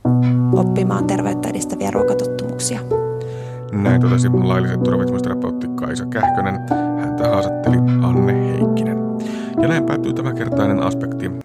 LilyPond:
<<
  \new Staff \with { instrumentName = "Upright piano" } { \time 4/4 \key b \minor \tempo 4 = 63 r1 | r2 r8 g''8 fis''8 d''8 | r1 | }
  \new Staff \with { instrumentName = "Upright piano" } { \time 4/4 \key b \minor b,8 fis8 d'4 b'4 a'4 | b,8 fis8 b2 d'4 | b,8 g8 a4 e'4 cis'4 | }
>>